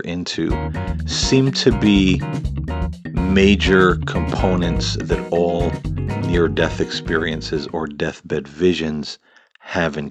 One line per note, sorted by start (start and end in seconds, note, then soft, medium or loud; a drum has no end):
0.50 0.71 D#2 medium
0.50 0.66 C#4 medium
0.50 0.66 F4 medium
0.50 0.67 A#4 medium
0.50 muted clean electric guitar stroke medium
0.50 kick medium
0.50 closed hi-hat medium
0.63 0.83 D#3 medium
0.63 high conga medium
0.74 0.86 F#2 medium
0.74 0.90 F#3 medium
0.74 0.90 C#4 medium
0.74 0.91 F4 medium
0.74 0.91 A#4 medium
0.74 closed hi-hat soft
0.74 high conga medium
0.74 claves medium
0.87 1.08 D#2 medium
0.87 1.07 F3 medium
0.87 kick medium
0.87 closed hi-hat soft
0.99 closed hi-hat medium
1.11 1.21 D#3 medium
1.11 high conga medium
1.11 claves medium
1.22 1.38 F#3 medium
1.22 1.39 C#4 medium
1.22 1.39 F4 medium
1.22 1.39 A#4 medium
1.22 muted clean electric guitar stroke medium
1.22 kick medium
1.22 snare soft
1.22 open hi-hat medium
1.22 low conga medium
1.35 high conga medium
1.46 1.67 F#3 medium
1.46 closed hi-hat medium
1.46 claves medium
1.71 1.82 A#1 medium
1.71 1.91 C#3 medium
1.71 1.85 F#3 medium
1.71 1.84 C#4 medium
1.71 1.84 F4 medium
1.71 1.83 A#4 medium
1.71 kick medium
1.71 closed hi-hat medium
1.71 high conga medium
1.71 low conga medium
1.83 1.99 C#4 soft
1.83 1.99 F4 soft
1.83 1.98 A#4 medium
1.83 muted fingered electric bass stroke soft
1.83 snare medium
1.83 closed hi-hat medium
1.83 claves medium
1.95 2.17 C#2 medium
1.95 2.06 D#3 medium
1.95 kick medium
1.95 closed hi-hat medium
1.95 high conga medium
2.09 2.28 C#3 medium
2.20 2.41 D#3 medium
2.20 2.36 F#3 medium
2.20 2.36 C#4 medium
2.20 2.36 F4 medium
2.20 2.36 A#4 medium
2.20 closed hi-hat medium
2.20 low conga medium
2.20 claves medium
2.32 2.42 C#3 medium
2.32 snare medium
2.32 closed hi-hat soft
2.32 high conga medium
2.44 2.65 C#2 medium
2.44 kick medium
2.44 closed hi-hat medium
2.44 low conga medium
2.57 2.77 D#3 medium
2.57 high conga medium
2.67 2.88 D#2 medium
2.67 2.84 F#3 medium
2.67 2.85 C#4 medium
2.67 2.85 F4 medium
2.67 2.85 A#4 medium
2.67 closed hi-hat soft
2.67 high conga medium
2.67 claves medium
2.81 3.01 F3 medium
2.81 kick medium
2.81 closed hi-hat soft
2.93 closed hi-hat medium
3.05 3.15 D#3 medium
3.05 high conga medium
3.05 claves medium
3.16 3.37 D#2 medium
3.16 3.37 F3 medium
3.16 3.32 F#3 medium
3.16 3.32 C#4 medium
3.16 3.33 F4 medium
3.16 3.33 A#4 medium
3.16 kick medium
3.16 open hi-hat medium
3.16 low conga medium
3.29 closed hi-hat soft
3.29 high conga medium
3.41 3.62 D#2 medium
3.41 3.61 F#3 medium
3.41 closed hi-hat medium
3.41 claves medium
3.65 3.85 C#3 medium
3.65 3.81 F#3 medium
3.65 3.81 C#4 medium
3.65 3.82 F4 medium
3.65 3.82 A#4 medium
3.65 kick medium
3.65 closed hi-hat soft
3.65 high conga medium
3.79 3.89 D#3 medium
3.79 snare medium
3.79 closed hi-hat soft
3.79 claves medium
3.89 4.01 D#2 medium
3.89 4.00 D#3 medium
3.89 kick medium
3.89 closed hi-hat medium
3.89 high conga medium
4.02 4.22 C#3 medium
4.14 4.26 D#2 medium
4.14 4.30 C#4 medium
4.14 4.30 F4 medium
4.14 4.30 A#4 medium
4.14 muted clean electric guitar stroke medium
4.14 closed hi-hat medium
4.14 low conga medium
4.14 claves medium
4.27 4.37 C#3 medium
4.27 snare medium
4.27 closed hi-hat soft
4.27 high conga medium
4.39 4.59 G#1 medium
4.39 4.54 F#3 medium
4.39 4.54 B3 medium
4.39 4.54 D#4 medium
4.39 4.55 A#4 medium
4.39 kick medium
4.39 snare soft
4.39 closed hi-hat medium
4.52 4.71 D#3 medium
4.61 4.74 B1 medium
4.61 4.78 F#3 medium
4.61 4.83 B3 medium
4.61 4.78 B3 medium
4.61 4.83 D#4 medium
4.61 4.79 D#4 medium
4.61 4.83 F#4 medium
4.61 4.84 A#4 medium
4.61 4.79 A#4 medium
4.61 closed hi-hat soft
4.61 high conga medium
4.61 claves medium
4.76 4.97 G#1 loud
4.76 4.96 F3 medium
4.76 kick medium
4.76 closed hi-hat soft
4.87 closed hi-hat medium
5.00 5.10 D#3 medium
5.00 high conga medium
5.00 claves medium
5.11 5.32 F3 medium
5.11 5.27 F#3 medium
5.11 5.27 B3 medium
5.11 5.28 D#4 medium
5.11 5.27 D#4 medium
5.11 5.28 F#4 medium
5.11 5.27 A#4 medium
5.11 5.28 A#4 medium
5.11 kick medium
5.11 snare soft
5.11 open hi-hat medium
5.11 low conga medium
5.35 5.56 F#3 medium
5.35 closed hi-hat medium
5.35 claves medium
5.49 5.69 B3 medium
5.49 5.69 D#4 medium
5.49 5.70 F#4 medium
5.49 5.70 A#4 medium
5.60 5.71 D#2 medium
5.60 5.80 C#3 medium
5.60 5.76 F#3 medium
5.60 5.76 B3 medium
5.60 5.76 D#4 medium
5.60 5.76 A#4 medium
5.60 kick medium
5.60 snare soft
5.60 closed hi-hat medium
5.60 high conga medium
5.60 low conga medium
5.72 muted fingered electric bass stroke soft
5.72 snare medium
5.72 closed hi-hat medium
5.72 claves medium
5.84 6.05 F#1 medium
5.84 5.95 D#3 medium
5.84 kick medium
5.84 closed hi-hat medium
5.84 high conga medium
5.97 6.17 C#3 medium
5.97 6.12 B3 medium
5.97 6.12 D#4 medium
5.97 6.13 F#4 medium
5.97 6.13 G#4 medium
6.07 6.29 G#2 medium
6.07 6.22 F#3 soft
6.07 6.22 B3 medium
6.07 6.21 D#4 medium
6.07 6.21 A#4 medium
6.07 snare soft
6.07 closed hi-hat medium
6.07 low conga medium
6.07 claves medium
6.21 6.31 C#3 medium
6.21 6.37 B3 soft
6.21 6.36 D#4 soft
6.21 6.36 A#4 soft
6.21 snare medium
6.21 closed hi-hat soft
6.21 high conga medium
6.32 6.55 F#1 medium
6.32 6.54 B3 medium
6.32 6.54 D#4 medium
6.32 6.54 F#4 medium
6.32 6.54 G#4 medium
6.32 kick medium
6.32 closed hi-hat medium
6.32 low conga medium
6.45 6.65 D#3 medium
6.57 6.79 G#1 medium
6.57 6.73 F#3 medium
6.57 6.74 B3 medium
6.57 6.74 D#4 medium
6.57 6.74 A#4 medium
6.57 closed hi-hat soft
6.57 high conga medium
6.57 claves medium
6.70 6.90 F3 medium
6.70 kick medium
6.70 snare soft
6.70 closed hi-hat soft
6.81 7.02 B3 medium
6.81 7.03 D#4 medium
6.81 7.03 F#4 medium
6.81 7.03 A#4 loud
6.81 closed hi-hat medium
6.94 7.04 D#3 medium
6.94 high conga medium
6.94 claves medium
7.05 7.27 G#1 medium
7.05 7.26 F3 medium
7.05 7.22 F#3 medium
7.05 7.22 B3 medium
7.05 7.23 D#4 medium
7.05 7.23 A#4 medium
7.05 kick medium
7.05 open hi-hat medium
7.05 low conga medium
7.17 closed hi-hat soft
7.17 high conga medium
7.28 7.52 G#1 medium
7.28 7.50 F#3 medium
7.28 7.45 B3 medium
7.28 7.46 D#4 medium
7.28 7.46 F#4 medium
7.28 7.46 A#4 medium
7.28 closed hi-hat medium
7.28 claves medium
7.53 7.74 C#3 medium
7.53 7.71 F#3 medium
7.53 7.71 B3 medium
7.53 7.71 D#4 medium
7.53 7.71 A#4 medium
7.53 kick medium
7.53 closed hi-hat medium
7.53 high conga medium
7.62 high conga medium
7.67 7.78 G#2 medium
7.67 7.88 B3 medium
7.67 7.88 D#4 medium
7.67 7.88 F#4 medium
7.67 7.88 A#4 medium
7.67 snare medium
7.67 closed hi-hat soft
7.67 high conga loud
7.67 claves medium
7.79 7.90 G#1 medium
7.79 7.90 D#3 medium
7.79 kick medium
7.79 closed hi-hat medium
7.79 low conga medium
7.87 low conga medium
7.93 8.12 C#3 medium
7.93 low conga medium
8.02 8.15 G#1 medium
8.02 8.17 F#3 medium
8.02 8.16 B3 medium
8.02 8.16 D#4 medium
8.02 8.15 A#4 medium
8.02 closed hi-hat medium
8.02 low conga medium
8.02 claves medium
8.15 8.26 C#3 medium
8.15 8.27 B3 medium
8.15 8.29 B3 soft
8.15 8.28 D#4 medium
8.15 8.29 D#4 medium
8.15 8.28 F#4 medium
8.15 8.28 A#4 medium
8.15 snare medium
8.15 closed hi-hat medium
8.15 low conga medium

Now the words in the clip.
into seem to be major components that all near death experiences or deathbed visions have in